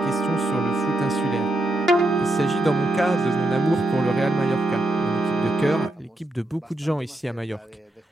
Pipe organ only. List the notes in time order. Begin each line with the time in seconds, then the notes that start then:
Already playing: G3 A#3 D4 D#4
1.88 F3 G#3 D#4 G4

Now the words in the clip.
questions sur le foot insulaire. Il s'agit dans mon cas de mon amour pour le Real Mallorca, mon équipe de cœur, l'équipe de beaucoup de gens ici à Majorque.